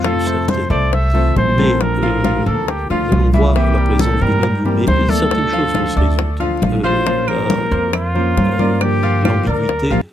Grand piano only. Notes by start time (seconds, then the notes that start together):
0.04 F3 F4 F5
0.26 A3 A4 C5
0.70 A3 A4 C5
1.14 A3 A4 C5
1.58 C4 A4 A#4
2.02 F3 F4 F5
2.24 F3 F4 F5
2.46 A#3 A4 A#4
2.90 F3 F4 F5
3.34 E3 E4 E5
3.56 E3 E4 E5
3.77 G3 G4 A#4
4.22 G3 G4 A#4
4.65 G3 G4 A#4
5.09 A3 A4 D5
5.52 F3 F4 F5
5.74 F3 F4 F5
5.96 A3 A4 D5
6.40 F3 F4 F5
6.83 F3 F4 F5
7.06 F3 F4 F5
7.28 A#3 A#4 C5
7.71 A#3 A#4 C5
8.15 A#3 A#4 C5
8.59 A#3 A#4 D5
9.03 F3 F4 F5
9.24 F3 F4 F5
9.47 A#3 A#4 D5
9.90 F3 F4 F5